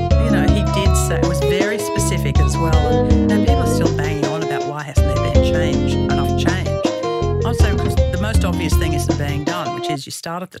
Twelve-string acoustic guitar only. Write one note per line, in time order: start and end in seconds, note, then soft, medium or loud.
0.11 0.38 C#4 medium
0.48 0.62 D#4 medium
0.67 0.80 E4 medium
0.86 1.13 F#4 medium
1.42 1.55 G#4 medium
1.60 1.74 D#4 medium
1.79 2.06 E4 medium
2.35 2.49 F#4 medium
2.54 2.68 E4 medium
2.73 3.00 B3 medium
3.10 3.24 D4 medium
3.29 3.43 D#4 medium
3.48 3.75 F4 medium
4.04 4.17 G4 medium
4.23 4.36 D#4 medium
4.42 4.69 F4 medium
4.98 5.11 G4 medium
5.16 5.30 F4 medium
5.35 5.62 C4 medium
5.73 5.86 D4 medium
5.92 6.05 D#4 medium
6.10 6.37 F4 medium
6.66 6.79 G4 medium
6.84 6.98 D#4 medium
7.03 7.30 F4 medium
7.59 7.73 G4 medium
7.78 7.92 F4 medium
7.97 8.24 C4 medium
8.34 8.48 D4 medium
8.53 8.67 D#4 medium
8.72 8.99 F4 medium
9.28 9.42 G4 medium
9.47 9.61 D#4 medium
9.65 9.93 F4 medium